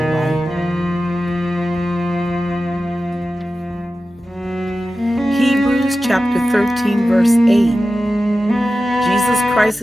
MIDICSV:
0, 0, Header, 1, 2, 480
1, 0, Start_track
1, 0, Tempo, 500000
1, 9313, End_track
2, 0, Start_track
2, 0, Title_t, "Cello"
2, 0, Program_c, 0, 42
2, 0, Note_on_c, 0, 51, 70
2, 530, Note_off_c, 0, 51, 0
2, 531, Note_on_c, 0, 53, 63
2, 3603, Note_off_c, 0, 53, 0
2, 4109, Note_on_c, 0, 54, 64
2, 4735, Note_off_c, 0, 54, 0
2, 4784, Note_on_c, 0, 58, 62
2, 4971, Note_on_c, 0, 61, 76
2, 4986, Note_off_c, 0, 58, 0
2, 5794, Note_off_c, 0, 61, 0
2, 5798, Note_on_c, 0, 59, 62
2, 6594, Note_on_c, 0, 58, 71
2, 6595, Note_off_c, 0, 59, 0
2, 7384, Note_off_c, 0, 58, 0
2, 7402, Note_on_c, 0, 56, 74
2, 8166, Note_off_c, 0, 56, 0
2, 8170, Note_on_c, 0, 59, 83
2, 9313, Note_off_c, 0, 59, 0
2, 9313, End_track
0, 0, End_of_file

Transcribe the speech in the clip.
light. Hebrews chapter 13, verse 8. Jesus Christ